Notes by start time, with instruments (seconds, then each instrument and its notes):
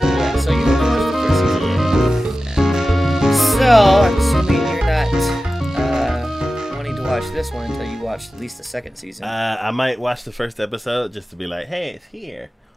Already playing: transistor combo organ F#4 A#4
0.02 upright bass C#2, upright piano C#4 F4 C5, high conga, short guiro
0.17 transistor combo organ F4 G#4, short guiro
0.33 upright bass C#2, transistor combo organ C#4 F4, cowbell, long guiro
0.49 transistor combo organ A#3 C#4, high conga
0.66 upright bass C#2, upright piano C#4 F4 C#5, high conga, low timbale, short guiro
0.75 transistor combo organ F4
0.80 transistor combo organ A#3 D#4, short guiro
0.98 upright bass D#2, cowbell, long guiro
1.12 transistor combo organ C4 D#4
1.29 upright bass F#2, upright piano D#4 F#4 A#4, high conga, short guiro
1.44 low conga, short guiro
1.60 upright bass F#2, transistor combo organ A#3 C#4, cowbell, long guiro
1.77 transistor combo organ C4 D#4, high conga
1.93 upright bass A#1, upright piano D#4 F#4 A#4, high conga, low conga, low timbale, short guiro
2.10 short guiro
2.25 upright bass C#2, cowbell, long guiro
2.57 upright bass F2, transistor combo organ G#3 C#4, upright piano C#4 F4 G#4, high conga, short guiro
2.73 transistor combo organ C#4 F4, short guiro
2.89 upright bass F2, cowbell, long guiro
3.05 high conga
3.21 upright bass G#1, transistor combo organ G#3 C#4, upright piano C#4 F4 G#4, high conga, short guiro
3.37 transistor combo organ C4 D#4, short guiro
3.52 upright bass A#1, transistor combo organ A#3 C#4, cowbell, long guiro
3.71 transistor combo organ A#3 C#4
3.84 upright bass C#2, upright piano C#4 F4 A#4, high conga, short guiro
4.01 low conga, short guiro
4.16 upright bass C#2, transistor combo organ A#3 C#4, cowbell, long guiro
4.33 transistor combo organ C4 D#4, high conga
4.48 upright bass F2, upright piano C#4 F4 A#4, transistor combo organ C#4 F4, high conga, low conga, low timbale, short guiro
4.65 transistor combo organ A#4, short guiro
4.81 upright bass A#1, transistor combo organ G#4, high timbale, long guiro
4.97 transistor combo organ A#4
5.12 upright piano C#4 F4 A#4, high conga, high timbale, short guiro
5.29 high timbale, short guiro
5.45 upright bass F2, transistor combo organ F4, high timbale, long guiro
5.61 transistor combo organ C#4, high conga
5.76 upright bass C#2, upright piano C#4 F4 G#4, high conga, high timbale, short guiro
5.93 high timbale, short guiro
6.08 upright bass D#2, transistor combo organ D#4, high timbale, long guiro
6.23 transistor combo organ D#4
6.40 upright piano D#4 F#4 A#4, high conga, high timbale, short guiro
6.57 high timbale, short guiro
6.71 upright bass A#1, transistor combo organ C#4, high timbale, long guiro
6.87 transistor combo organ D#4, high conga
7.04 upright bass F#2, upright piano D#4 F#4 A#4, high conga, high timbale, short guiro
7.19 transistor combo organ A#4, high timbale, short guiro
7.37 upright bass C#2, long guiro
7.51 transistor combo organ G#4
7.67 upright piano C#4 F4 G#4, high conga, short guiro
7.85 short guiro
8.00 upright bass G#1, transistor combo organ A#4, long guiro
8.15 transistor combo organ F4, high conga
8.33 upright bass F2, upright piano C#4 F4 G#4, transistor combo organ F4, high conga, short guiro
8.49 transistor combo organ G#4, short guiro
8.65 upright bass A#1, transistor combo organ A#4, long guiro
8.97 upright piano C#4 F4 A#4, high conga, short guiro
9.13 short guiro
9.29 upright bass F2, long guiro
9.60 upright bass C#2, upright piano C#4 F4 A#4, high conga, short guiro
9.78 short guiro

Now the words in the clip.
Yeah, so you only watched the first season, right? Yes. Yeah. So I'm assuming you're not uh, wanting to watch this one until you watch at least the second season. Uh, I might watch the first episode just to be like, hey, it's here.